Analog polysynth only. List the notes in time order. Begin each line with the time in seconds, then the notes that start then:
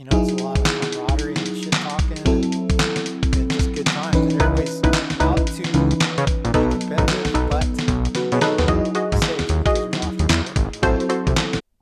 4.40 D#4 E4 B4
4.83 D#4 E4 B4
5.20 D#4 E4 B4
6.54 D#4 A4 B4
6.98 D#4 A4 B4
7.34 D#4 A4 B4
8.41 D#4 A4 B4
8.68 F#4 G#4 D#5
8.95 F#4 G#4 D#5
9.66 F#4 G#4 D#5
10.83 F#4 A4 C5
11.09 F#4 A4 C5